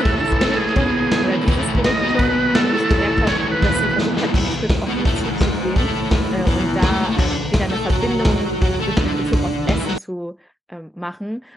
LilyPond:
<<
  \new Staff \with { instrumentName = "Transistor combo organ" } { \time 4/4 \key e \major \tempo 4 = 168 a'8 a'8 a'8 gis'2 r8 | r4 dis''4 b'16 b'8. a'8 a'8~ | a'4 cis''16 cis''16 b'4. r4 | \key e \mixolydian r1 |
r1 | r1 | r1 | }
  \new Staff \with { instrumentName = "Overdriven electric guitar" } { \clef bass \time 4/4 \key e \major <a, e a>4 <a, e a>4 <e, b, e>4. <e, b, e>8 | <a, e a>4. <b, fis b>4. <b, fis b>8 <a, e a>8~ | <a, e a>4 <a, e a>4 <e, b, e>4. <e, b, e>8 | \key e \mixolydian <e, e>8 e,8 r8 <b, b>8 <a, a>8 <gis, gis>4. |
<a, a>2 <e, e>4 <a, a>4 | <d d'>8 d8 r8 <a a'>8 <fis fis'>8 <fis fis'>4. | <fis fis'>8 <a a'>8 <d d'>2 <e e'>8 <fis fis'>8 | }
  \new DrumStaff \with { instrumentName = "Drums" } \drummode { \time 4/4 <cymc bd>8. bd16 <cymc sn>4 <cymc bd>4 <cymc sn>4 | <cymc bd>8. bd16 <cymc sn>4 <cymc bd>4 <cymc sn>4 | <cymc bd>8. bd16 <cymc sn>4 <bd sn>4 sn8 sn8 | <cymc bd>4 <hho bd sn>4 <hho bd>4 <hho bd sn>4 |
<hho bd>4 <hho bd sn>4 <hho bd>4 <hho bd sn>4 | <cymc bd>4 <hho bd sn>4 <hho bd>4 <hho bd sn>4 | <hho bd>4 <hho bd sn>4 <hho bd>4 <hho bd sn>8 sn8 | }
>>